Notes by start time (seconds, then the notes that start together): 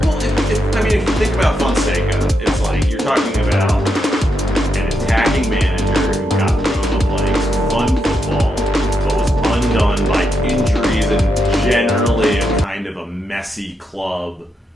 Already playing: G3 D4 A4 C5
0.03 G1, kick, closed hi-hat
0.12 cabasa
0.20 snare, closed hi-hat, cabasa
0.29 snare, closed hi-hat
0.37 snare, closed hi-hat
0.47 snare, cabasa
0.55 closed hi-hat, cabasa
0.72 snare, closed hi-hat
0.81 snare, cabasa
0.89 G1, kick, closed hi-hat, cabasa
0.98 snare
1.08 snare, closed hi-hat
1.16 kick, snare, cabasa
1.25 A#1, snare, closed hi-hat, open hi-hat, cabasa
1.34 snare, closed hi-hat
1.42 G1, kick, closed hi-hat
1.51 snare
1.59 snare, closed hi-hat, cabasa
1.68 snare, closed hi-hat
1.77 snare, closed hi-hat
1.86 snare, cabasa
1.94 snare, closed hi-hat, cabasa
2.12 closed hi-hat
2.20 snare, cabasa
2.29 kick, closed hi-hat, cabasa
2.46 G1, snare, closed hi-hat
2.56 kick, snare, cabasa
2.64 closed hi-hat, open hi-hat, cabasa
2.73 snare
2.82 kick, closed hi-hat
2.91 cabasa
2.99 snare, closed hi-hat, cabasa
3.08 closed hi-hat
3.17 snare, closed hi-hat
3.25 snare, closed hi-hat, cabasa
3.34 A#1, closed hi-hat, cabasa
3.43 closed hi-hat
3.51 G2, snare, closed hi-hat
3.60 cabasa
3.69 kick, closed hi-hat, cabasa
3.78 snare
3.86 snare, closed hi-hat
3.95 snare, closed hi-hat, cabasa
4.04 snare, closed hi-hat, open hi-hat, cabasa
4.13 snare, closed hi-hat
4.21 G1 G3 D4 G4 A4 A#4, kick, closed hi-hat
4.30 snare
4.39 closed hi-hat, cabasa
4.43 D5
4.48 snare, closed hi-hat
4.55 A5, snare, closed hi-hat
4.65 snare, cabasa
4.74 snare, closed hi-hat, open hi-hat, cabasa
4.91 closed hi-hat
5.00 snare, cabasa
5.08 kick, closed hi-hat, cabasa
5.17 snare
5.25 G1, snare, closed hi-hat
5.35 kick, snare, closed hi-hat, cabasa
5.43 closed hi-hat, open hi-hat, cabasa
5.52 snare
5.61 kick, closed hi-hat
5.78 snare, closed hi-hat, cabasa
5.87 snare, closed hi-hat
5.95 snare, closed hi-hat
6.04 snare, cabasa
6.13 closed hi-hat, open hi-hat, cabasa
6.31 G2, snare, closed hi-hat
6.39 snare, cabasa
6.48 G1, kick, closed hi-hat, cabasa
6.57 snare
6.65 snare, closed hi-hat
6.74 kick, closed hi-hat, cabasa
6.83 A1, snare, closed hi-hat, open hi-hat, cabasa
6.92 snare, closed hi-hat
7.00 G1, kick, closed hi-hat
7.08 snare
7.18 closed hi-hat, cabasa
7.27 snare, closed hi-hat
7.35 snare, closed hi-hat
7.44 snare, cabasa
7.52 snare, closed hi-hat, open hi-hat, cabasa
7.70 closed hi-hat
7.79 snare, cabasa
7.88 kick, closed hi-hat, cabasa
7.96 snare
8.05 G1, snare, closed hi-hat
8.14 kick, snare, closed hi-hat, cabasa
8.23 closed hi-hat, open hi-hat, cabasa
8.31 snare
8.40 kick, closed hi-hat
8.57 snare, closed hi-hat, cabasa
8.66 snare, closed hi-hat
8.75 snare, closed hi-hat
8.83 snare, closed hi-hat, cabasa
8.92 G1, open hi-hat, cabasa
9.00 closed hi-hat
9.10 closed hi-hat
9.18 snare, cabasa
9.26 kick, closed hi-hat, cabasa
9.36 snare
9.45 A#1, snare, closed hi-hat
9.53 kick, snare, closed hi-hat, cabasa
9.62 A1, snare, closed hi-hat, open hi-hat, cabasa
9.71 snare, closed hi-hat
9.79 G1 C5, kick, closed hi-hat
9.88 snare
9.97 closed hi-hat, cabasa
10.06 snare, closed hi-hat
10.13 F5, snare, closed hi-hat
10.23 snare, cabasa
10.31 snare, closed hi-hat, open hi-hat, cabasa
10.49 closed hi-hat
10.58 snare, cabasa
10.67 kick, closed hi-hat, cabasa
10.76 snare
10.84 G1, snare, closed hi-hat
10.92 kick, snare, closed hi-hat, cabasa
11.02 closed hi-hat, open hi-hat, cabasa
11.10 snare
11.19 kick, closed hi-hat
11.37 snare, closed hi-hat, cabasa
11.45 snare, closed hi-hat
11.53 snare, closed hi-hat
11.63 snare, cabasa
11.71 closed hi-hat, open hi-hat, cabasa
11.88 G2, snare, closed hi-hat
11.97 snare, cabasa
12.06 G1, kick, closed hi-hat, cabasa
12.16 snare
12.23 snare, closed hi-hat
12.32 kick, closed hi-hat, cabasa
12.41 A1, snare, closed hi-hat, open hi-hat, cabasa
12.50 snare
12.58 G1, kick, closed hi-hat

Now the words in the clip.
Well, if, if, I mean, if you think about Fonseca, it's like you're talking about an attacking manager who got Roma playing some fun football, but was undone by injuries and generally a kind of a messy club